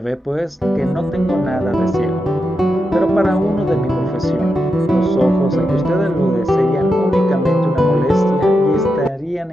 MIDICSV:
0, 0, Header, 1, 2, 480
1, 0, Start_track
1, 0, Key_signature, 1, "major"
1, 0, Tempo, 676437
1, 444, Time_signature, 4, 2, 24, 8
1, 919, Tempo, 655022
1, 3799, Tempo, 640342
1, 6684, End_track
2, 0, Start_track
2, 0, Title_t, "Nylon-string guitar"
2, 0, Program_c, 0, 24
2, 437, Note_on_c, 0, 59, 61
2, 438, Note_on_c, 0, 55, 54
2, 556, Note_off_c, 0, 55, 0
2, 569, Note_on_c, 0, 54, 54
2, 680, Note_off_c, 0, 54, 0
2, 682, Note_on_c, 0, 52, 44
2, 796, Note_off_c, 0, 52, 0
2, 804, Note_on_c, 0, 54, 50
2, 896, Note_off_c, 0, 59, 0
2, 914, Note_off_c, 0, 54, 0
2, 916, Note_on_c, 0, 62, 62
2, 918, Note_on_c, 0, 55, 45
2, 1026, Note_off_c, 0, 55, 0
2, 1028, Note_on_c, 0, 57, 48
2, 1145, Note_off_c, 0, 57, 0
2, 1149, Note_on_c, 0, 55, 51
2, 1219, Note_off_c, 0, 62, 0
2, 1242, Note_on_c, 0, 64, 69
2, 1263, Note_off_c, 0, 55, 0
2, 1273, Note_on_c, 0, 54, 56
2, 1384, Note_off_c, 0, 54, 0
2, 1388, Note_on_c, 0, 52, 53
2, 1389, Note_off_c, 0, 64, 0
2, 1393, Note_on_c, 0, 66, 76
2, 1560, Note_off_c, 0, 52, 0
2, 1620, Note_off_c, 0, 66, 0
2, 1626, Note_on_c, 0, 50, 54
2, 1627, Note_on_c, 0, 67, 61
2, 1742, Note_off_c, 0, 50, 0
2, 1746, Note_on_c, 0, 52, 48
2, 1860, Note_off_c, 0, 67, 0
2, 1863, Note_off_c, 0, 52, 0
2, 1867, Note_on_c, 0, 54, 59
2, 1869, Note_on_c, 0, 66, 74
2, 1982, Note_on_c, 0, 55, 52
2, 1984, Note_off_c, 0, 54, 0
2, 2102, Note_off_c, 0, 55, 0
2, 2102, Note_off_c, 0, 66, 0
2, 2108, Note_on_c, 0, 57, 49
2, 2112, Note_on_c, 0, 64, 62
2, 2226, Note_off_c, 0, 57, 0
2, 2235, Note_on_c, 0, 55, 56
2, 2343, Note_off_c, 0, 64, 0
2, 2348, Note_on_c, 0, 54, 57
2, 2349, Note_on_c, 0, 62, 68
2, 2350, Note_off_c, 0, 55, 0
2, 2467, Note_off_c, 0, 54, 0
2, 2474, Note_on_c, 0, 52, 55
2, 2585, Note_off_c, 0, 52, 0
2, 2588, Note_on_c, 0, 50, 49
2, 2659, Note_off_c, 0, 62, 0
2, 2663, Note_on_c, 0, 66, 62
2, 2703, Note_on_c, 0, 47, 47
2, 2705, Note_off_c, 0, 50, 0
2, 2820, Note_off_c, 0, 47, 0
2, 2821, Note_off_c, 0, 66, 0
2, 2823, Note_on_c, 0, 48, 46
2, 2824, Note_on_c, 0, 64, 65
2, 2943, Note_off_c, 0, 48, 0
2, 2946, Note_on_c, 0, 50, 50
2, 3060, Note_off_c, 0, 64, 0
2, 3065, Note_off_c, 0, 50, 0
2, 3071, Note_on_c, 0, 52, 52
2, 3071, Note_on_c, 0, 62, 63
2, 3185, Note_off_c, 0, 52, 0
2, 3188, Note_on_c, 0, 54, 60
2, 3304, Note_off_c, 0, 54, 0
2, 3307, Note_off_c, 0, 62, 0
2, 3307, Note_on_c, 0, 50, 61
2, 3310, Note_on_c, 0, 66, 73
2, 3428, Note_off_c, 0, 50, 0
2, 3435, Note_on_c, 0, 52, 59
2, 3547, Note_off_c, 0, 66, 0
2, 3552, Note_off_c, 0, 52, 0
2, 3553, Note_on_c, 0, 64, 75
2, 3559, Note_on_c, 0, 54, 57
2, 3673, Note_off_c, 0, 54, 0
2, 3677, Note_on_c, 0, 55, 53
2, 3784, Note_off_c, 0, 64, 0
2, 3787, Note_on_c, 0, 62, 76
2, 3790, Note_on_c, 0, 54, 58
2, 3791, Note_off_c, 0, 55, 0
2, 3966, Note_off_c, 0, 54, 0
2, 4022, Note_off_c, 0, 62, 0
2, 4024, Note_on_c, 0, 52, 55
2, 4029, Note_on_c, 0, 60, 66
2, 4143, Note_off_c, 0, 52, 0
2, 4146, Note_on_c, 0, 50, 66
2, 4262, Note_off_c, 0, 60, 0
2, 4266, Note_off_c, 0, 50, 0
2, 4268, Note_on_c, 0, 64, 74
2, 4272, Note_on_c, 0, 52, 59
2, 4448, Note_off_c, 0, 52, 0
2, 4506, Note_on_c, 0, 54, 54
2, 4686, Note_off_c, 0, 54, 0
2, 4737, Note_off_c, 0, 64, 0
2, 4743, Note_on_c, 0, 67, 71
2, 4745, Note_on_c, 0, 52, 55
2, 4925, Note_off_c, 0, 52, 0
2, 4987, Note_on_c, 0, 55, 58
2, 5060, Note_off_c, 0, 67, 0
2, 5066, Note_on_c, 0, 69, 72
2, 5165, Note_off_c, 0, 55, 0
2, 5224, Note_off_c, 0, 69, 0
2, 5225, Note_on_c, 0, 54, 60
2, 5227, Note_on_c, 0, 71, 78
2, 5405, Note_off_c, 0, 54, 0
2, 5465, Note_off_c, 0, 71, 0
2, 5470, Note_on_c, 0, 72, 84
2, 5473, Note_on_c, 0, 52, 60
2, 5650, Note_off_c, 0, 52, 0
2, 5708, Note_off_c, 0, 72, 0
2, 5714, Note_on_c, 0, 50, 67
2, 5714, Note_on_c, 0, 71, 88
2, 5891, Note_off_c, 0, 50, 0
2, 5949, Note_off_c, 0, 71, 0
2, 5954, Note_on_c, 0, 54, 67
2, 5954, Note_on_c, 0, 69, 83
2, 6131, Note_off_c, 0, 54, 0
2, 6188, Note_off_c, 0, 69, 0
2, 6197, Note_on_c, 0, 67, 84
2, 6203, Note_on_c, 0, 55, 67
2, 6374, Note_off_c, 0, 55, 0
2, 6434, Note_on_c, 0, 57, 58
2, 6505, Note_off_c, 0, 67, 0
2, 6518, Note_on_c, 0, 71, 70
2, 6608, Note_off_c, 0, 57, 0
2, 6670, Note_off_c, 0, 71, 0
2, 6684, End_track
0, 0, End_of_file